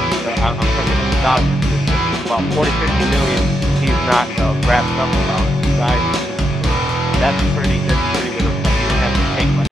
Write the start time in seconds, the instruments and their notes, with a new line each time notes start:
Already playing: distorted electric guitar E3 B3 E4, tonewheel organ F#3 C#4 G#4
0.12 snare, crash
0.37 picked electric bass F#1, distorted electric guitar F#2 C#3, kick, crash
0.62 picked electric bass A1, distorted electric guitar A2 E3 A3, kick, crash
0.87 picked electric bass C2, distorted electric guitar C3 G3 C4, kick, crash
1.12 picked electric bass F#1, distorted electric guitar F#2 C#3 F#3, tonewheel organ D#4, kick, crash
1.37 picked electric bass F#1, distorted electric guitar F#2 C#3, kick, crash
1.62 picked electric bass F#1, distorted electric guitar F#2 C#3, kick, crash
1.87 picked electric bass E2, distorted electric guitar E3 B3 E4, kick, crash
2.13 snare
2.25 snare
2.37 picked electric bass F#1, distorted electric guitar F#2 C#3
2.51 snare
2.62 picked electric bass A1, distorted electric guitar A2 E3 A3, snare
2.87 picked electric bass C2, distorted electric guitar C3 G3 C4, floor tom
3.00 snare
3.12 picked electric bass F#1, distorted electric guitar F#2 C#3 F#3, tonewheel organ F#3 C#4 G#4, kick, crash
3.37 picked electric bass F#1, distorted electric guitar F#2 C#3, kick, crash
3.62 picked electric bass F#1, distorted electric guitar F#2 C#3, kick, crash
3.75 snare
3.87 picked electric bass E2, distorted electric guitar E3 B3 E4, kick, crash
4.12 snare, crash
4.38 picked electric bass F#1, distorted electric guitar F#2 C#3, kick, crash
4.63 picked electric bass E1, distorted electric guitar E2 B2 E3, tonewheel organ E3 B3 F#4, kick, crash
4.88 crash
5.13 picked electric bass F#1, distorted electric guitar F#2 C#3 F#3, tonewheel organ F#3 C#4 G#4, kick, crash
5.38 picked electric bass F#1, distorted electric guitar F#2 C#3, kick, crash
5.63 picked electric bass F#1, distorted electric guitar F#2 C#3, kick, crash
5.88 picked electric bass E2, distorted electric guitar E3 B3 E4, kick, crash
6.14 snare, crash
6.39 picked electric bass F#1, distorted electric guitar F#2 C#3, kick, crash
6.63 picked electric bass E1, distorted electric guitar E2 B2 E3, tonewheel organ E3 B3 F#4, kick, crash
6.89 crash
7.13 picked electric bass F#1, distorted electric guitar F#2 C#3 F#3, tonewheel organ F#3 C#4 G#4, kick, crash
7.39 picked electric bass F#1, distorted electric guitar F#2 C#3, kick, crash
7.64 picked electric bass F#1, distorted electric guitar F#2 C#3, kick, crash
7.89 picked electric bass E2, distorted electric guitar E3 B3 E4, kick, crash
8.14 snare, crash
8.40 picked electric bass F#1, distorted electric guitar F#2 C#3, kick, crash
8.65 picked electric bass A1, distorted electric guitar A2 E3 A3, kick, crash
8.90 picked electric bass C2, distorted electric guitar C3 G3 C4, kick, crash
9.15 picked electric bass F#1, distorted electric guitar F#2 C#3 F#3, tonewheel organ D#4, kick, crash
9.40 picked electric bass F#1, distorted electric guitar F#2 C#3, kick, crash